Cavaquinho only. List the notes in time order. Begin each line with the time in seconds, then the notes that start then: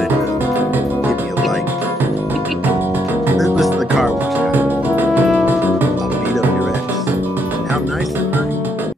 0.10 F4 B4 C#5 F5
0.41 F4 B4 C#5 F5
0.90 B4 C#5 F5
1.04 F4 B4 C#5 F5
1.19 B4 C#5 F5
1.37 F4 B4 C#5 F5
1.67 F4 B4 C#5 F5
1.82 F4 B4 C#5 F5
2.17 B4 C#5 F5
2.30 F4 B4 C#5 F5
2.45 B4 C#5 F5
2.63 E4 A#4 C#5 F#5
2.94 E4 A#4 C#5 F#5
3.43 A#4 C#5 F#5
3.56 E4 A#4 C#5 F#5
3.71 A#4 C#5 F#5
3.89 E4 A#4 C#5 F#5
4.19 E4 A#4 C#5 F#5
4.35 E4 A#4 C#5 F#5
4.69 A#4 C#5 F#5
4.83 E4 A#4 C#5 F#5
4.97 A#4 C#5 F#5
5.16 D4 A4 B4 D5
5.46 D4 A4 B4 D5
5.96 A4 B4 D5
6.10 D4 A4 B4 D5
6.27 A4 B4
6.43 D4 A4 B4 D5
6.74 D4 A4 B4 D5
6.88 D4 A4 B4 D5
7.24 A4 B4 D5
7.38 D4 A4 B4 D5
7.53 A4 B4 D5